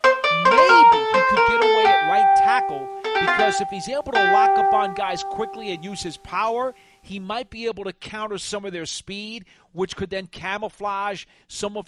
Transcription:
0.04 0.09 C5 loud
0.24 0.45 D5 medium
0.45 0.50 C5 medium
0.51 0.56 A#4 medium
0.58 0.68 C5 medium
0.69 0.90 A#4 medium
0.92 1.11 A4 medium
1.14 1.36 C5 medium
1.37 1.60 A#4 medium
1.62 1.83 A4 medium
1.85 2.98 G4 medium
3.04 3.15 A4 medium
3.15 3.26 G4 medium
3.27 3.38 F4 medium
3.39 3.51 G4 medium
4.15 8.55 G4 medium

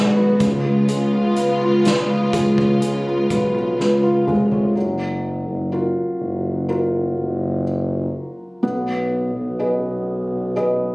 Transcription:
0.00 0.36 B1 medium
0.00 0.36 D#3 medium
0.00 0.36 G#3 medium
0.00 0.41 G#3 medium
0.00 0.37 B3 medium
0.00 0.42 D#4 medium
0.00 0.37 F#4 medium
0.00 0.16 B4 medium
0.16 0.39 B4 soft
0.40 0.85 C#2 loud
0.40 4.23 C#3 medium
0.40 4.72 C#3 medium
0.40 4.72 G#3 medium
0.40 4.72 B3 medium
0.40 4.71 F4 medium
0.40 kick loud
0.40 snare soft
0.40 closed hi-hat medium
0.65 2.32 G#3 soft
0.88 1.31 C#2 loud
0.88 2.78 G#4 medium
0.88 closed hi-hat medium
1.13 1.60 F4 medium
1.36 1.84 B4 medium
1.36 closed hi-hat medium
1.61 3.27 C#2 medium
1.61 2.08 F4 medium
1.85 3.29 B4 medium
1.85 snare loud
1.85 closed hi-hat medium
2.10 3.05 F4 soft
2.33 4.26 G#3 medium
2.33 kick medium
2.33 closed hi-hat medium
2.58 4.47 C#5 medium
2.58 kick medium
2.81 4.71 G#4 medium
2.81 closed hi-hat medium
3.07 3.53 F4 soft
3.30 3.75 B1 medium
3.30 3.78 B4 soft
3.30 kick medium
3.30 closed hi-hat medium
3.54 4.01 F4 soft
3.79 4.24 C#2 medium
3.79 4.73 B4 soft
3.79 snare soft
4.03 4.73 F4 medium
4.27 4.72 F1 medium
4.27 4.74 G#3 medium
4.27 mid tom medium
4.52 4.75 C#5 soft
4.52 floor tom medium
4.76 5.44 F#1 medium
4.76 8.59 F#3 medium
5.48 5.90 F#1 medium
5.72 6.66 F4 soft
5.72 6.66 F#4 soft
5.72 6.67 A#4 soft
6.21 7.13 F#1 medium
6.69 7.63 F4 soft
6.69 7.63 F#4 soft
6.69 7.63 A#4 soft
7.17 8.10 F#1 medium
8.63 9.31 B1 medium
8.63 10.94 B3 medium
9.36 10.94 B1 medium
9.59 10.53 G#4 soft
9.59 10.53 B4 soft
9.59 10.54 D#5 soft
10.56 10.94 G#4 soft
10.56 10.94 B4 soft
10.56 10.94 D#5 soft

